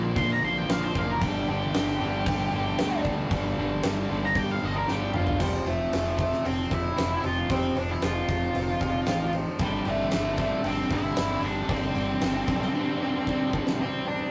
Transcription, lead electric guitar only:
0.17 0.29 C6 medium
0.33 0.44 A#5 medium
0.44 0.56 C6 medium
0.58 0.70 G5 medium
0.71 0.83 F5 medium
0.83 0.96 C5 medium
0.98 1.09 F5 medium
1.11 1.22 A#4 loud
1.23 1.48 G4 medium
1.49 3.01 G4 loud
4.25 4.38 A#5 medium
4.38 4.50 G5 medium
4.51 4.65 F5 medium
4.65 4.76 D#5 medium
4.76 4.88 A#4 medium
4.90 5.14 G4 loud
5.15 5.40 F4 loud
5.40 5.48 G3 medium
5.40 5.47 G4 medium
5.66 6.15 A3 medium
5.66 6.18 A4 medium
6.19 6.43 A3 medium
6.19 6.46 A4 medium
6.45 6.70 C4 medium
6.45 6.73 C5 medium
6.72 7.21 E4 medium
6.72 7.25 E5 loud
7.25 7.49 F4 medium
7.25 7.49 F5 medium
7.51 7.75 C4 medium
7.51 7.78 C5 medium
7.76 7.89 D4 medium
7.76 7.91 D5 medium
7.90 8.02 E4 medium
7.90 8.03 E5 medium
8.02 9.30 F4 medium
8.02 9.30 F5 medium
9.61 9.85 G3 medium
9.61 9.88 G4 medium
9.88 10.36 A3 medium
9.88 10.40 A4 medium
10.40 10.64 A3 medium
10.40 10.67 A4 medium
10.66 10.90 C4 medium
10.66 10.93 C5 loud
10.92 11.41 E4 medium
10.92 11.45 E5 loud
11.45 11.69 D4 medium
11.45 11.71 D5 medium
11.70 13.50 C4 medium
11.70 13.50 C5 medium
13.81 14.05 C4 medium
13.81 14.07 C5 medium
14.07 14.30 D4 medium
14.07 14.30 D5 medium

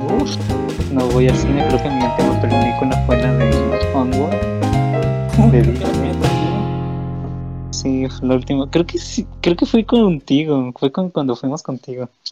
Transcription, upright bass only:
0.00 0.17 A#2 medium
0.17 0.47 G#2 medium
0.48 0.77 D#2 medium
0.78 1.08 F2 medium
1.09 1.39 C#2 medium
1.39 1.50 C2 medium
1.50 1.59 A#1 soft
1.60 1.69 G1 medium
1.70 1.87 A#1 medium
1.89 muted upright bass stroke soft
2.00 2.29 G1 medium
2.30 2.59 G#1 medium
2.61 2.90 A#1 medium
2.91 3.20 C2 medium
3.21 3.50 C#2 medium
3.51 3.80 D#2 medium
3.81 4.10 F2 medium
4.11 4.41 G2 medium
4.41 4.71 G#2 medium
4.72 5.01 C3 medium
5.02 5.32 C2 medium
5.33 5.62 C#2 medium
5.63 5.92 D#2 medium
5.93 6.22 E2 medium
6.23 10.11 F1 medium

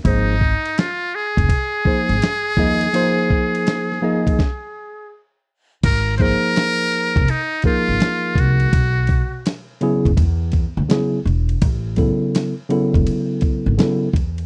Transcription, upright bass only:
0.05 0.52 G#1 loud
1.37 1.47 F1 medium
2.09 2.19 G#1 medium
2.57 2.86 D#2 medium
5.84 6.31 G#1 medium
7.16 7.26 F1 medium
7.88 7.98 G#1 medium
8.35 8.64 C2 medium
8.73 9.20 B1 medium
10.05 10.15 F#1 medium
10.17 10.64 E2 medium
10.77 10.87 D2 medium
11.25 11.54 E1 medium
11.62 12.09 A1 loud
12.94 13.04 E1 medium
13.66 13.76 G#1 medium
14.13 14.42 E2 medium

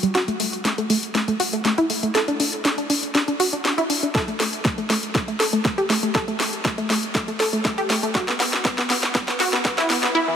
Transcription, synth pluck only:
0.03 0.10 G3 medium
0.15 0.22 F#4 loud
0.28 0.35 A3 medium
0.40 0.47 A3 medium
0.65 0.72 A3 medium
0.78 0.85 A3 medium
0.90 0.97 A3 medium
1.15 1.22 A3 medium
1.28 1.35 A3 medium
1.40 1.47 F#4 loud
1.53 1.60 A3 medium
1.65 1.72 A3 medium
1.78 1.85 E4 loud
1.90 1.97 A3 medium
2.03 2.10 A3 medium
2.15 2.22 A4 loud
2.28 2.35 D4 medium
2.40 2.47 D4 medium
2.65 2.72 D4 medium
2.78 2.85 D4 medium
2.90 2.97 D4 medium
3.15 3.22 D4 medium
3.28 3.35 D4 medium
3.40 3.47 F#4 medium
3.53 3.60 D4 medium
3.65 3.72 D4 medium
3.78 3.85 E4 medium
3.90 3.97 D4 medium
4.03 4.10 D4 medium
4.15 4.22 A4 loud
4.28 4.35 A3 medium
4.40 4.47 A3 medium
4.65 4.72 A3 medium
4.78 4.85 A3 medium
4.90 4.97 A3 medium
5.15 5.22 A3 medium
5.28 5.35 A3 medium
5.40 5.47 A4 medium
5.53 5.60 A3 medium
5.65 5.72 A3 medium
5.78 5.85 G4 medium
5.90 5.97 A3 medium
6.03 6.10 A3 medium
6.15 6.22 A4 loud
6.28 6.35 A3 medium
6.40 6.47 A3 medium
6.65 6.72 A3 medium
6.78 6.85 A3 medium
6.90 6.97 A3 medium
7.15 7.22 A3 medium
7.28 7.35 A3 medium
7.40 7.47 A4 medium
7.53 7.60 A3 medium
7.65 7.72 A3 medium
7.78 7.85 G4 loud
7.90 7.97 A3 medium
8.03 8.10 A3 medium
8.15 8.22 F#4 loud
8.28 8.35 B3 medium
8.40 8.47 B3 medium
8.65 8.72 B3 medium
8.78 8.85 B3 medium
8.90 8.97 B3 medium
9.15 9.22 B3 medium
9.28 9.35 B3 medium
9.40 9.47 F#4 loud
9.53 9.60 B3 medium
9.65 9.72 B3 medium
9.78 9.85 E4 loud
9.90 9.97 B3 medium
10.03 10.10 B3 medium
10.15 10.22 E4 loud
10.28 10.35 E3 medium

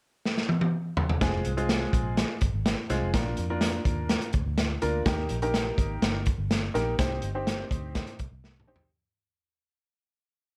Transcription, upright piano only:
1.21 1.50 G#3 medium
1.21 1.50 C4 medium
1.21 1.50 F4 medium
1.21 1.50 G#4 medium
1.57 2.34 G#3 medium
1.57 2.34 C4 medium
1.57 2.34 F4 medium
1.57 2.34 G#4 medium
2.90 3.09 G#3 medium
2.90 3.09 C4 medium
2.90 3.09 F4 medium
2.90 3.09 G#4 medium
3.14 3.43 A#3 medium
3.14 3.43 D4 medium
3.14 3.43 F4 medium
3.14 3.43 A#4 medium
3.50 4.27 A#3 medium
3.50 4.27 D4 medium
3.50 4.27 F4 medium
3.50 4.27 A#4 medium
4.82 5.01 A#3 medium
4.82 5.02 D4 medium
4.82 5.01 F4 medium
4.82 5.01 A#4 medium
5.06 5.35 A#3 medium
5.06 5.35 D#4 medium
5.06 5.35 G4 medium
5.06 5.35 A#4 medium
5.42 6.19 A#3 medium
5.42 6.19 D#4 medium
5.42 6.19 G4 medium
5.42 6.19 A#4 medium
6.74 6.94 A#3 medium
6.74 6.94 D#4 medium
6.74 6.94 G4 medium
6.74 6.94 A#4 medium
6.99 7.28 C4 medium
6.99 7.28 D#4 medium
6.99 7.28 G4 medium
6.99 7.28 C5 medium
7.35 8.12 C4 medium
7.35 8.12 D#4 medium
7.35 8.12 G4 medium
7.35 8.12 C5 medium
8.67 8.87 C4 medium
8.67 8.87 D#4 medium
8.67 8.87 G4 medium
8.67 8.87 C5 medium

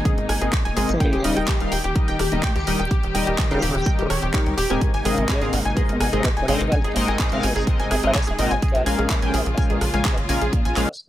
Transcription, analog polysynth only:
0.05 0.25 G#2 medium
0.05 0.25 G#3 medium
0.05 0.25 C4 medium
0.05 0.25 A#4 medium
0.05 0.25 D#5 medium
0.41 0.53 G#2 medium
0.41 0.53 G#3 medium
0.41 0.53 C4 medium
0.41 0.53 A#4 medium
0.41 0.53 D#5 medium
0.77 0.90 G#3 medium
0.77 0.90 C4 medium
0.77 0.90 A#4 medium
0.77 0.90 D#5 loud
1.24 1.58 G3 medium
1.24 1.58 D#4 medium
1.24 1.58 A#4 medium
1.24 1.58 D#5 loud
1.60 1.72 G3 loud
1.60 1.72 D#4 medium
1.60 1.72 A#4 medium
1.60 1.72 F5 loud
1.96 2.16 G3 medium
1.96 2.16 D#4 medium
1.96 2.16 A#4 medium
1.96 2.16 D#5 medium
2.32 2.44 G3 medium
2.32 2.44 D#4 medium
2.32 2.44 A#4 medium
2.32 2.44 D#5 medium
2.67 2.80 G3 medium
2.67 2.80 D#4 medium
2.67 2.80 A#4 medium
2.67 2.80 D#5 loud
3.15 3.48 G3 medium
3.15 3.48 D#4 medium
3.15 3.48 A#4 medium
3.15 3.48 D#5 loud
3.51 3.63 G3 medium
3.51 3.63 D#4 medium
3.51 3.63 A#4 medium
3.51 3.63 F5 loud
3.86 4.06 G3 medium
3.86 4.06 D#4 medium
3.86 4.06 A#4 medium
3.86 4.06 D#5 medium
4.34 4.54 G3 medium
4.34 4.54 D#4 medium
4.34 4.54 A#4 medium
4.34 4.54 C#5 loud
4.70 4.90 G#2 loud
4.70 4.90 G#3 medium
4.70 4.90 C4 medium
4.70 4.90 A#4 medium
4.70 4.90 G#5 loud
5.05 5.38 G#2 medium
5.05 5.39 G#3 medium
5.05 5.39 C4 medium
5.05 5.38 A#4 medium
5.05 5.39 D#5 loud
5.42 5.53 G#2 medium
5.42 5.54 G#3 medium
5.42 5.54 C4 medium
5.42 5.54 A#4 medium
5.42 5.53 F5 loud
5.77 5.97 G#2 medium
5.77 5.97 G#3 medium
5.77 5.97 C4 medium
5.77 5.97 A#4 medium
5.77 5.97 D#5 medium
6.13 6.25 G#2 medium
6.13 6.25 G#3 medium
6.13 6.25 C4 medium
6.13 6.25 A#4 medium
6.13 6.25 D#5 medium
6.48 6.61 G#2 medium
6.48 6.61 G#3 medium
6.48 6.61 C4 medium
6.48 6.61 A#4 medium
6.48 6.61 D#5 loud
6.96 7.29 G#2 medium
6.96 7.29 G#3 medium
6.96 7.29 C4 medium
6.96 7.29 A#4 medium
6.96 7.29 D#5 loud
7.32 7.44 G#2 medium
7.32 7.44 G#3 medium
7.32 7.44 C4 medium
7.32 7.44 A#4 medium
7.32 7.44 F5 loud
7.67 7.87 G#2 medium
7.67 7.87 G#3 medium
7.67 7.87 C4 medium
7.67 7.87 A#4 medium
7.67 7.87 D#5 medium
8.03 8.15 G#2 medium
8.03 8.15 G#3 medium
8.03 8.15 C4 medium
8.03 8.15 A#4 medium
8.03 8.15 D#5 medium
8.39 8.52 A#2 medium
8.39 8.52 G#3 medium
8.39 8.52 C4 medium
8.39 8.52 A#4 medium
8.39 8.52 D#5 loud
8.86 9.19 A#2 medium
8.86 9.19 G#3 medium
8.86 9.19 C#4 medium
8.86 9.19 A#4 medium
8.86 9.19 F5 loud
9.22 9.34 A#2 loud
9.22 9.34 G#3 medium
9.22 9.34 C#4 medium
9.22 9.34 A#4 medium
9.22 9.34 G5 loud
9.58 9.78 A#2 medium
9.58 9.78 G#3 medium
9.58 9.78 C#4 medium
9.58 9.78 A#4 medium
9.58 9.78 F5 medium
9.94 10.06 A#2 medium
9.94 10.06 G#3 medium
9.94 10.06 C#4 medium
9.94 10.06 A#4 medium
9.94 10.06 F5 medium
10.29 10.42 A#2 medium
10.29 10.42 G#3 medium
10.29 10.42 C#4 medium
10.29 10.42 A#4 medium
10.29 10.42 F5 loud
10.77 10.89 A#2 medium
10.77 10.89 G#3 medium
10.77 10.89 C#4 medium
10.77 10.89 A#4 medium
10.77 10.89 F5 loud

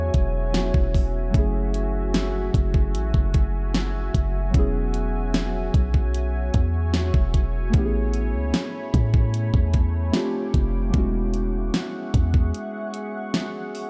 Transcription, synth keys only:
0.00 0.48 F#3 medium
0.00 0.49 B3 medium
0.00 0.50 C#4 medium
0.00 0.51 E4 medium
0.00 0.55 G#4 medium
0.52 1.29 F#3 medium
0.52 1.34 B3 medium
0.52 1.33 C#4 medium
0.52 1.35 E4 medium
0.57 1.35 F#4 medium
1.30 4.48 F#3 medium
1.30 4.49 A3 medium
1.34 4.50 C#4 medium
1.34 4.51 E4 medium
1.38 4.52 G#4 medium
4.50 7.68 F#3 medium
4.50 7.69 B3 medium
4.55 7.70 C#4 medium
4.55 7.71 E4 medium
4.59 7.72 G#4 medium
7.70 10.08 A3 medium
7.70 10.09 B3 medium
7.74 10.10 C#4 medium
7.74 10.11 E4 medium
7.78 7.83 G4 medium
7.85 10.15 G#4 medium
10.12 10.93 A3 medium
10.12 10.93 C4 medium
10.12 10.94 D4 medium
10.12 10.94 F4 medium
10.16 10.95 G4 medium
10.90 10.98 F#3 medium
10.90 13.89 B3 medium
10.94 13.89 G#3 medium
10.94 13.89 C#4 medium
10.94 13.89 E4 medium
10.98 13.89 F#4 medium

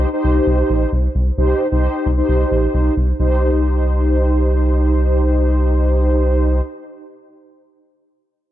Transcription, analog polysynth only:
0.13 0.90 D#4 medium
0.13 0.90 G4 medium
0.13 0.90 C5 loud
1.38 1.67 D#4 medium
1.38 1.67 G4 medium
1.38 1.67 C5 loud
1.72 2.10 D#4 medium
1.72 2.10 G4 medium
1.72 2.10 C5 loud
2.17 2.94 D#4 medium
2.17 2.94 G4 medium
2.17 2.94 C5 loud
3.19 6.61 D#4 medium
3.19 6.61 G4 medium
3.19 6.61 C5 medium

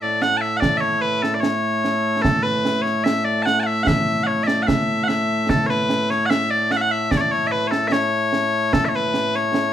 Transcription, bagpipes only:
0.00 9.73 A2 medium
0.00 9.73 A3 medium
0.00 0.22 D5 medium
0.22 0.37 F#5 loud
0.37 0.57 E5 medium
0.37 0.41 A5 medium
0.57 0.77 D5 loud
0.57 0.60 F#5 loud
0.77 1.01 C#5 medium
0.77 0.81 E5 medium
1.01 1.22 B4 medium
1.22 1.35 A4 medium
1.35 1.40 D5 medium
1.40 2.22 C#5 medium
2.22 2.43 A4 loud
2.43 2.82 B4 medium
2.82 3.04 C#5 medium
3.04 3.24 E5 loud
3.24 3.42 D5 medium
3.42 3.60 F#5 medium
3.42 3.46 A5 medium
3.60 3.66 F#5 medium
3.60 3.63 A5 medium
3.66 3.83 E5 medium
3.83 4.23 E5 loud
3.83 3.87 F#5 loud
4.23 4.44 C#5 medium
4.23 4.27 F#5 medium
4.44 4.62 D5 medium
4.44 4.47 E5 medium
4.62 4.67 F#5 medium
4.67 5.03 E5 medium
5.03 5.08 F#5 medium
5.08 5.50 E5 medium
5.50 5.66 A4 medium
5.66 6.10 B4 medium
5.66 5.70 C#5 medium
6.10 6.26 C#5 medium
6.26 6.50 E5 loud
6.26 6.30 F#5 loud
6.50 6.71 D5 medium
6.71 6.77 F#5 medium
6.77 6.81 E5 medium
6.81 6.91 F#5 loud
6.91 7.11 E5 medium
7.11 7.17 D5 medium
7.17 7.21 C#5 medium
7.17 7.32 D5 medium
7.32 7.47 C#5 medium
7.47 7.52 E5 medium
7.52 7.67 B4 medium
7.67 7.88 A4 medium
7.67 7.71 C#5 medium
7.88 7.92 E5 loud
7.92 8.73 C#5 loud
8.73 8.85 A4 loud
8.85 8.96 C#5 medium
8.85 8.89 E5 medium
8.96 9.36 B4 medium
9.36 9.73 C#5 medium

